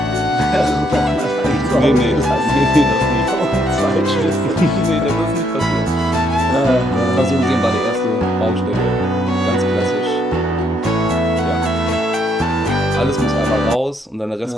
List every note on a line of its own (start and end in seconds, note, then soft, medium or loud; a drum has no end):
0.00 0.27 A1 medium
0.00 0.14 D3 medium
0.00 0.40 D3 medium
0.00 0.14 A3 medium
0.00 0.12 D4 medium
0.00 0.14 D4 medium
0.00 0.11 F#4 medium
0.00 0.38 F#4 medium
0.00 2.44 D5 medium
0.00 0.90 F#5 loud
0.00 0.37 A5 medium
0.12 0.38 A3 soft
0.12 0.39 D4 medium
0.12 0.39 F#4 medium
0.12 shaker medium
0.38 0.82 D2 medium
0.38 0.88 D3 medium
0.38 0.90 G3 medium
0.38 0.90 B3 medium
0.38 4.52 G4 medium
0.38 0.92 G4 medium
0.38 2.46 B5 medium
0.38 shaker medium
0.66 shaker medium
0.90 1.14 D2 loud
0.90 1.17 D3 medium
0.90 1.18 G3 medium
0.90 1.16 B3 medium
0.90 1.14 G4 medium
0.90 1.08 F#5 medium
0.90 shaker medium
1.07 1.18 E5 medium
1.15 1.43 G3 soft
1.15 1.43 B3 soft
1.15 1.43 G4 soft
1.15 shaker medium
1.20 1.48 B4 loud
1.32 shaker soft
1.42 1.66 D2 medium
1.42 1.94 D3 medium
1.42 1.95 G3 medium
1.42 1.95 B3 medium
1.42 1.96 G4 medium
1.42 shaker medium
1.46 1.71 G4 loud
1.70 2.34 D2 medium
1.70 2.49 D3 medium
1.70 shaker medium
1.95 2.22 D3 medium
1.95 2.22 G3 medium
1.95 2.20 B3 medium
1.95 2.19 G4 medium
1.95 shaker medium
2.20 2.49 G3 soft
2.20 2.48 B3 medium
2.20 2.47 G4 medium
2.20 3.29 A5 loud
2.20 shaker medium
2.47 2.91 C2 medium
2.47 2.97 C3 medium
2.47 2.99 E3 medium
2.47 2.99 G3 medium
2.47 2.99 C4 medium
2.47 3.00 E4 medium
2.47 4.54 E5 medium
2.47 4.55 C6 medium
2.47 shaker medium
2.74 shaker medium
2.99 3.22 C2 loud
2.99 3.26 C3 medium
2.99 3.26 E3 medium
2.99 3.27 G3 medium
2.99 3.25 C4 loud
2.99 3.24 E4 medium
2.99 shaker medium
3.25 3.52 G3 soft
3.25 3.53 C4 soft
3.25 3.52 E4 medium
3.25 3.39 F#5 medium
3.25 shaker loud
3.38 3.68 E5 medium
3.38 shaker soft
3.51 3.74 C2 loud
3.51 4.04 E3 soft
3.51 4.04 G3 medium
3.51 4.05 C4 medium
3.51 4.06 E4 medium
3.51 shaker medium
3.66 3.79 F#5 loud
3.78 4.42 G2 medium
3.78 4.57 E3 medium
3.78 4.01 D5 medium
3.78 shaker medium
4.02 4.31 C3 medium
4.02 4.31 E3 medium
4.02 4.31 G3 medium
4.02 4.28 C5 loud
4.06 4.31 C4 medium
4.06 4.29 E4 medium
4.06 shaker medium
4.31 4.57 G3 medium
4.31 4.58 C4 soft
4.31 4.57 E4 medium
4.31 shaker medium
4.56 4.98 A1 medium
4.56 5.07 A2 loud
4.56 5.08 E3 loud
4.56 5.08 A3 loud
4.56 5.09 C#4 loud
4.56 5.09 E4 loud
4.56 6.63 A4 medium
4.56 6.63 E5 medium
4.56 6.63 C#6 medium
4.56 shaker medium
4.84 shaker medium
4.97 shaker soft
5.08 5.30 A1 medium
5.08 5.35 A2 loud
5.08 5.35 E3 medium
5.08 5.35 A3 medium
5.08 5.35 C#4 medium
5.08 5.34 E4 medium
5.08 shaker medium
5.35 5.60 A3 soft
5.35 5.61 C#4 medium
5.35 5.61 E4 medium
5.35 shaker medium
5.48 shaker soft
5.59 5.82 A1 medium
5.59 6.12 E3 medium
5.59 6.13 A3 medium
5.59 6.13 C#4 medium
5.59 6.13 E4 medium
5.59 5.77 B5 medium
5.59 shaker medium
5.86 6.50 E2 medium
5.86 6.66 E3 medium
5.86 shaker medium
5.96 6.13 B5 medium
6.01 shaker soft
6.12 6.39 A2 medium
6.12 6.39 E3 medium
6.12 6.40 A3 medium
6.12 6.39 C#4 medium
6.12 6.38 E4 loud
6.12 6.27 A5 loud
6.12 shaker medium
6.28 6.63 A5 loud
6.38 6.65 A3 soft
6.38 6.66 C#4 medium
6.38 6.65 E4 medium
6.38 shaker medium
6.52 shaker soft
6.64 6.86 B1 medium
6.64 7.17 B2 medium
6.64 7.15 F#3 medium
6.64 7.17 B3 medium
6.64 7.18 D4 medium
6.64 7.18 F#4 medium
6.64 6.91 B4 medium
6.91 7.76 F#2 medium
6.91 7.19 D5 medium
7.16 7.43 F#3 medium
7.16 7.44 B3 medium
7.16 7.43 D4 medium
7.16 7.42 F#4 medium
7.16 7.44 E5 medium
7.43 8.20 B2 medium
7.43 8.20 F#3 medium
7.43 7.70 D4 soft
7.43 7.70 F#4 medium
7.43 7.96 D5 loud
7.47 7.70 B3 soft
7.70 8.22 B2 medium
7.70 8.20 F#3 medium
7.70 8.22 B3 medium
7.70 8.22 D4 medium
7.70 8.23 F#4 medium
7.95 8.48 B4 medium
8.21 8.64 F#2 medium
8.21 8.72 B2 medium
8.21 8.48 F#3 medium
8.21 8.49 B3 medium
8.21 8.48 D4 medium
8.25 8.45 F#4 medium
8.47 8.74 D4 soft
8.47 8.74 F#4 medium
8.51 8.74 B3 soft
8.73 8.95 B1 medium
8.73 9.26 B2 medium
8.73 9.25 F#3 medium
8.73 9.26 B3 medium
8.73 9.27 D4 medium
8.73 9.27 F#4 medium
8.77 9.05 A4 medium
9.00 9.85 F#2 medium
9.00 9.30 B4 medium
9.26 9.53 F#3 medium
9.26 9.53 B3 medium
9.26 9.51 D4 medium
9.26 9.50 F#4 medium
9.26 9.56 C#5 loud
9.51 9.79 B3 soft
9.51 9.79 D4 soft
9.51 9.78 F#4 soft
9.51 10.07 B4 loud
9.56 10.30 B2 medium
9.56 10.30 F#3 medium
9.80 10.32 B2 medium
9.80 10.30 F#3 medium
9.80 10.32 B3 medium
9.80 10.33 D4 medium
9.80 10.33 F#4 medium
10.06 10.58 A4 medium
10.31 10.74 E2 loud
10.31 10.82 B2 medium
10.31 10.57 F#3 medium
10.31 10.58 B3 medium
10.31 10.59 D4 medium
10.31 10.57 F#4 medium
10.58 10.85 B3 soft
10.58 10.85 D4 soft
10.58 10.84 F#4 medium
10.82 11.06 A1 medium
10.82 11.36 A2 medium
10.82 11.35 E3 medium
10.82 11.35 A3 medium
10.82 12.64 A4 medium
10.82 11.12 C#5 medium
10.82 12.64 E5 medium
10.82 12.65 C#6 medium
10.82 shaker medium
10.87 11.36 C#4 medium
10.87 11.38 A4 medium
11.09 11.94 E2 medium
11.09 11.40 E5 medium
11.09 shaker medium
11.24 shaker soft
11.36 11.62 E3 medium
11.36 11.62 A3 medium
11.36 11.62 C#4 medium
11.36 11.60 A4 medium
11.36 11.67 F#5 medium
11.36 shaker medium
11.61 12.39 A2 medium
11.61 12.40 E3 medium
11.61 11.87 A3 soft
11.61 11.87 C#4 soft
11.61 11.88 A4 soft
11.61 shaker medium
11.66 11.90 E5 loud
11.76 shaker soft
11.86 12.39 A2 medium
11.86 12.38 E3 medium
11.86 12.39 A3 medium
11.86 12.40 C#4 medium
11.86 12.41 A4 medium
11.86 shaker medium
11.90 12.15 E5 loud
12.13 12.43 G5 medium
12.13 shaker medium
12.28 shaker soft
12.39 12.61 E2 loud
12.39 12.65 A2 medium
12.39 12.66 E3 medium
12.39 12.67 A3 medium
12.39 12.65 C#4 medium
12.39 12.65 A4 medium
12.39 12.67 A5 loud
12.39 shaker medium
12.62 13.08 G1 loud
12.62 13.44 D4 medium
12.62 13.44 G4 medium
12.62 13.77 B4 medium
12.62 13.77 G5 medium
12.62 13.77 D6 medium
12.62 shaker medium
12.67 13.45 G2 medium
12.67 13.45 D3 medium
12.67 13.43 G3 medium
12.67 13.44 B3 medium
12.67 13.45 D4 medium
12.67 13.45 G4 medium
12.67 12.96 G5 loud
12.78 shaker soft
12.91 13.23 B4 medium
12.91 shaker medium
13.18 13.77 D2 medium
13.18 13.72 D5 medium
13.18 shaker medium
13.32 shaker soft
13.44 13.77 G2 medium
13.44 13.77 D3 medium
13.44 13.70 G3 medium
13.44 13.71 B3 medium
13.44 13.71 D4 medium
13.44 13.69 G4 medium
13.44 shaker medium
13.70 13.77 B3 soft
13.70 13.77 D4 soft
13.70 13.77 G4 soft
13.70 13.77 E5 loud
13.70 shaker loud